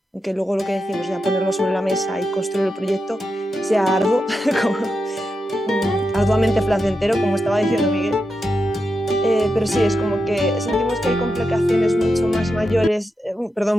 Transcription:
0.59 twelve-string acoustic guitar G3
0.92 twelve-string acoustic guitar D4, nylon-string guitar F4
1.23 twelve-string acoustic guitar D4, nylon-string guitar G4
1.59 nylon-string guitar A4
1.90 twelve-string acoustic guitar G3, nylon-string guitar G4
2.22 twelve-string acoustic guitar G4
2.54 twelve-string acoustic guitar D4
2.88 twelve-string acoustic guitar D4
3.20 twelve-string acoustic guitar G3
3.53 twelve-string acoustic guitar D4, nylon-string guitar F4
3.86 twelve-string acoustic guitar D4, nylon-string guitar G4
4.04 nylon-string guitar A4
4.51 twelve-string acoustic guitar G3, nylon-string guitar A#4
4.84 twelve-string acoustic guitar G4
5.17 twelve-string acoustic guitar D4
5.49 twelve-string acoustic guitar D4, nylon-string guitar A4
5.69 nylon-string guitar A#4
5.82 upright bass G1, twelve-string acoustic guitar G3, nylon-string guitar G4
6.14 upright bass G1, twelve-string acoustic guitar G4
6.47 twelve-string acoustic guitar D4
6.79 upright bass F1, twelve-string acoustic guitar D4
7.12 upright bass G1, twelve-string acoustic guitar G3, nylon-string guitar F4
7.45 upright bass A1
7.63 nylon-string guitar E4
7.78 upright bass G1, twelve-string acoustic guitar D4, nylon-string guitar D4
8.11 upright bass A1, nylon-string guitar A4
8.30 nylon-string guitar A#4
8.42 upright bass G1, twelve-string acoustic guitar G3
8.74 upright bass G1, twelve-string acoustic guitar G4
9.07 twelve-string acoustic guitar D4, nylon-string guitar G4
9.39 upright bass F1, twelve-string acoustic guitar D4
9.69 twelve-string acoustic guitar G3, nylon-string guitar F4
9.74 upright bass G1, nylon-string guitar E4
10.07 upright bass A1
10.37 upright bass G1, twelve-string acoustic guitar D4, nylon-string guitar D4
10.68 upright bass A1, nylon-string guitar A#4
10.73 nylon-string guitar A4
10.89 nylon-string guitar A#4
11.03 upright bass F1, twelve-string acoustic guitar F3, nylon-string guitar G4
11.35 upright bass F1, twelve-string acoustic guitar F4
11.69 twelve-string acoustic guitar A3
12.01 upright bass E1, twelve-string acoustic guitar C4
12.33 upright bass F1, twelve-string acoustic guitar F3, nylon-string guitar F4
12.65 upright bass G1
12.84 nylon-string guitar E4

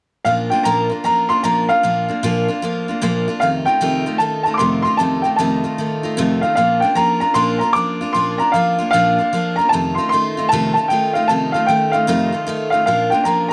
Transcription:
0.25 steel-string acoustic guitar A#2 F3 A#3 D4 F4, upright piano F5
0.50 steel-string acoustic guitar A#3 D4 F4, upright piano G5
0.63 steel-string acoustic guitar A#2 F3 A#3 D4 F4, upright piano A#5
0.90 steel-string acoustic guitar A#3 D4 F4
1.04 steel-string acoustic guitar F3 A#3 D4 F4, upright piano A#5
1.29 steel-string acoustic guitar A#3 D4 F4, upright piano C6
1.43 steel-string acoustic guitar A#2 F3 A#3 D4 F4, upright piano A#5
1.69 steel-string acoustic guitar A#3 D4 F4, upright piano F5
1.83 steel-string acoustic guitar A#2 F3 A#3 D4 F4
2.08 steel-string acoustic guitar A#3 D4 F4
2.23 steel-string acoustic guitar A#2 F3 A#3 D4 F4
2.48 steel-string acoustic guitar A#3 D4 F4
2.62 steel-string acoustic guitar F3 A#3 D4 F4
2.88 steel-string acoustic guitar A#3 D4 F4
3.02 steel-string acoustic guitar A#2 F3 A#3 D4 F4
3.28 steel-string acoustic guitar A#3 D4 F4
3.40 steel-string acoustic guitar F2 C3 D#3 A3 D#4 F4, upright piano F5
3.65 steel-string acoustic guitar D#3 A3 D#4 F4, upright piano G5
3.81 steel-string acoustic guitar F2 C3 D#3 A3 D#4 F4
4.06 steel-string acoustic guitar D#3 A3 D#4 F4
4.18 steel-string acoustic guitar D#3 A3 D#4 F4, upright piano A5
4.43 steel-string acoustic guitar D#4 F4, upright piano A5
4.48 steel-string acoustic guitar D#3 A3
4.54 upright piano C6 D6
4.59 steel-string acoustic guitar F2 C3 D#3 A3 D#4 F4
4.82 steel-string acoustic guitar A3 D#4 F4, upright piano C6
4.87 steel-string acoustic guitar D#3
4.97 steel-string acoustic guitar F2 C3 D#3 A3 D#4 F4, upright piano A5
5.22 steel-string acoustic guitar A3 D#4 F4, upright piano G5
5.26 steel-string acoustic guitar D#3
5.36 steel-string acoustic guitar F2 C3 D#3 A3 D#4 F4, upright piano A5
5.64 steel-string acoustic guitar D#3 A3 D#4 F4
5.78 steel-string acoustic guitar D#3 A3 D#4 F4
6.03 steel-string acoustic guitar D#3 A3 D#4 F4
6.17 steel-string acoustic guitar F2 C3 D#3 A3 D#4 F4
6.41 steel-string acoustic guitar D#3 A3 D#4 F4, upright piano F5
6.55 steel-string acoustic guitar A#2 F3 A#3 D4 F4, upright piano F5
6.80 steel-string acoustic guitar D4 F4, upright piano G5
6.84 steel-string acoustic guitar A#3
6.95 steel-string acoustic guitar F3 A#3 D4 F4, upright piano A#5
7.20 steel-string acoustic guitar A#3 D4 F4, upright piano A#5
7.34 steel-string acoustic guitar A#2 F3 A#3 D4 F4, upright piano C6
7.58 steel-string acoustic guitar D4 F4, upright piano A#5
7.63 steel-string acoustic guitar A#3
7.73 steel-string acoustic guitar F3 A#3 D4, upright piano D6
7.78 steel-string acoustic guitar F4
8.01 steel-string acoustic guitar A#3 D4 F4
8.13 steel-string acoustic guitar A#2 F3 A#3 D4 F4, upright piano C6
8.38 steel-string acoustic guitar A#3 D4 F4, upright piano A#5
8.52 steel-string acoustic guitar F3 A#3 D4, upright piano F5
8.56 steel-string acoustic guitar F4
8.78 steel-string acoustic guitar A#3 D4 F4
8.91 steel-string acoustic guitar A#2 F3 A#3 D4, upright piano F5
8.95 steel-string acoustic guitar F4
9.19 steel-string acoustic guitar A#3 D4 F4
9.33 steel-string acoustic guitar F3 A#3 D4 F4
9.56 steel-string acoustic guitar F4, upright piano A#5
9.60 steel-string acoustic guitar A#3 D4
9.69 steel-string acoustic guitar F2, upright piano A5
9.73 steel-string acoustic guitar C3 D#3 A3 D#4 F4
9.95 steel-string acoustic guitar F4, upright piano C6
9.99 steel-string acoustic guitar D#3 A3 D#4
10.09 steel-string acoustic guitar D#3 A3, upright piano C6
10.13 steel-string acoustic guitar D#4 F4
10.37 steel-string acoustic guitar D#3 A3 D#4 F4
10.49 steel-string acoustic guitar F2 C3 D#3 A3, upright piano A5
10.53 steel-string acoustic guitar D#4 F4
10.74 steel-string acoustic guitar F4, upright piano A5
10.78 steel-string acoustic guitar D#3 A3 D#4
10.88 steel-string acoustic guitar D#3 A3 D#4, upright piano G5
10.93 steel-string acoustic guitar F4
11.13 steel-string acoustic guitar A3 D#4 F4, upright piano F5
11.17 steel-string acoustic guitar D#3
11.28 steel-string acoustic guitar F2 C3 D#3 A3 D#4 F4, upright piano A5
11.52 steel-string acoustic guitar A3 D#4 F4, upright piano F5
11.56 steel-string acoustic guitar D#3
11.66 steel-string acoustic guitar D#3 A3 D#4, upright piano G5
11.71 steel-string acoustic guitar F4
11.91 steel-string acoustic guitar A3 D#4 F4, upright piano F5
11.96 steel-string acoustic guitar D#3
12.07 steel-string acoustic guitar F2 C3 D#3 A3 D#4 F4
12.32 steel-string acoustic guitar D#3 A3 D#4 F4
12.47 steel-string acoustic guitar D#3 A3 D#4 F4
12.70 steel-string acoustic guitar A3 D#4 F4, upright piano F5
12.75 steel-string acoustic guitar D#3
12.86 steel-string acoustic guitar A#2 F3 A#3 D4 F4, upright piano F5
13.10 steel-string acoustic guitar D4 F4, upright piano G5
13.14 steel-string acoustic guitar A#3
13.24 steel-string acoustic guitar F3 A#3 D4 F4, upright piano A#5
13.48 upright piano A#5

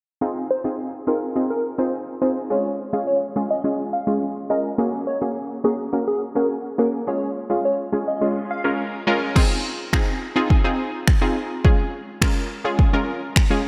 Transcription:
0.21 synth pluck C4 D#4 F4 G#4
0.51 digital synth lead C5
0.64 synth pluck C4 D#4 F4 G#4
1.07 synth pluck C4 D#4 F4 G#4, digital synth lead A#4
1.36 synth pluck C4 D#4 F4 G#4
1.50 digital synth lead A#4
1.78 synth pluck C4 D#4 F4 G#4, digital synth lead C5
2.22 synth pluck C4 D#4 F4 G#4, digital synth lead C5
2.50 synth pluck G#3 C#4 F4 G#4, digital synth lead C#5
2.93 synth pluck G#3 C#4 F4 G#4, digital synth lead F5
3.07 digital synth lead C#5
3.36 synth pluck G#3 C#4 F4 G#4
3.51 digital synth lead D#5
3.64 synth pluck G#3 C#4 F4 G#4
3.93 digital synth lead F5
4.07 synth pluck G#3 C#4 F4 G#4
4.50 synth pluck G#3 C#4 F4 A#4, digital synth lead D#5
4.78 synth pluck A#3 C#4 F#4 G#4
5.07 digital synth lead C#5
5.21 synth pluck A#3 C#4 F#4 G#4
5.64 synth pluck A#3 C#4 F#4 A#4, digital synth lead G#4
5.93 synth pluck A#3 C#4 F#4 A#4
6.08 digital synth lead G#4
6.35 synth pluck A#3 C#4 F#4 G#4, digital synth lead A#4
6.78 synth pluck A#3 C#4 F#4 G#4, digital synth lead A#4
7.07 synth pluck G#3 C#4 F4 G#4, digital synth lead C#5
7.50 synth pluck G#3 C#4 F4 G#4, digital synth lead F5
7.65 digital synth lead C#5
7.92 synth pluck G#3 C#4 F4 G#4
8.08 digital synth lead D#5
8.21 synth pluck G#3 C#4 F4 G#4
8.51 digital synth lead F5
8.64 synth pluck G#3 C#4 F4 A#4
9.07 synth pluck G#3 C#4 F4 A#4
9.36 synth pluck C4 D#4 F4 G#4, kick, crash
9.93 synth pluck C4 D#4 F4 G#4, finger snap, kick
10.36 synth pluck C4 D#4 F4 G#4
10.50 kick
10.64 synth pluck C4 D#4 F4 G#4
11.08 finger snap, kick
11.21 synth pluck C4 D#4 F4 G#4
11.64 synth pluck G#3 C#4 F4 G#4, kick
12.21 synth pluck G#3 C#4 F4 A#4, finger snap, kick
12.64 synth pluck G#3 C#4 F4 G#4
12.79 kick
12.93 synth pluck G#3 C#4 F4 A#4
13.36 finger snap, kick
13.50 synth pluck G#3 C#4 F4 G#4

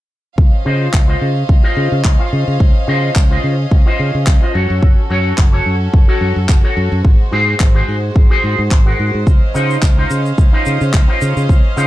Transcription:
0.38 fingered electric bass C#2, string section C#4 C5 D#5 F5, kick
0.65 fingered electric bass C#3, clean electric guitar F4 C5 D#5
0.94 fingered electric bass C#2, kick, clap
1.08 clean electric guitar F4 C5 D#5
1.22 fingered electric bass C#3
1.48 fingered electric bass C#2, muted clean electric guitar stroke, kick
1.63 clean electric guitar F4 C5 D#5
1.77 fingered electric bass C#3
1.92 fingered electric bass C#3
2.04 fingered electric bass C#2, kick, clap
2.19 clean electric guitar F4 C5 F5
2.33 fingered electric bass C#3
2.48 fingered electric bass C#3
2.60 fingered electric bass C#2, kick
2.88 fingered electric bass C#3, clean electric guitar F4 C5 D#5
3.16 fingered electric bass C#2, kick, clap
3.31 clean electric guitar F4 C5 D#5
3.44 fingered electric bass C#3
3.71 fingered electric bass C#2, muted clean electric guitar stroke, kick
3.86 clean electric guitar F4 C5 D#5
3.99 fingered electric bass C#3
4.15 fingered electric bass C#3
4.27 fingered electric bass C#2, kick, clap
4.42 clean electric guitar F4 C5 D#5
4.54 fingered electric bass F#2, clean electric guitar F#4 A4 C#5, string section F#4 A4
4.70 fingered electric bass F#2
4.82 fingered electric bass F#1, kick
5.10 fingered electric bass F#2, clean electric guitar F#4 A4 C#5
5.38 fingered electric bass F#1, kick, clap
5.52 clean electric guitar F#4 A4 C#5
5.66 fingered electric bass F#2
5.93 fingered electric bass F#1, muted clean electric guitar stroke, kick
6.08 clean electric guitar F#4 A4 C#5
6.21 fingered electric bass F#2
6.36 fingered electric bass F#2
6.49 fingered electric bass F#1, kick, clap
6.63 clean electric guitar F#4 A4 C#5
6.77 fingered electric bass F#2
6.92 fingered electric bass F#2
7.05 fingered electric bass G#1, string section G#3 C5, kick
7.32 fingered electric bass G#2, clean electric guitar F#4 G#4 C5
7.60 fingered electric bass G#1, kick, clap
7.75 clean electric guitar F#4 G#4 C5
7.88 fingered electric bass G#2
8.15 fingered electric bass G#1, muted clean electric guitar stroke, kick
8.30 clean electric guitar F#4 G#4 C5
8.44 fingered electric bass G#2
8.59 fingered electric bass G#2
8.71 fingered electric bass G#1, kick, clap
8.86 clean electric guitar F#4 G#4 A#4
9.00 fingered electric bass G#2
9.14 fingered electric bass G#2
9.27 fingered electric bass C#2, string section C#4 D#5 F5, kick, shaker
9.54 fingered electric bass C#3, clean electric guitar D#4 F4 C5, shaker
9.70 shaker
9.82 fingered electric bass C#2, kick, clap, shaker
9.97 clean electric guitar D#4 F4 C5
10.10 fingered electric bass C#3, shaker
10.26 shaker
10.38 fingered electric bass C#2, muted clean electric guitar stroke, kick, shaker
10.53 clean electric guitar D#4 F4 C5
10.66 fingered electric bass C#3, shaker
10.81 fingered electric bass C#3, shaker
10.93 fingered electric bass C#2, kick, clap, shaker
11.08 clean electric guitar D#4 F4 C5
11.21 fingered electric bass C#3, shaker
11.37 fingered electric bass C#3, shaker
11.49 fingered electric bass C#2, kick, shaker
11.76 fingered electric bass C#3, clean electric guitar D#4 F4 C5, shaker

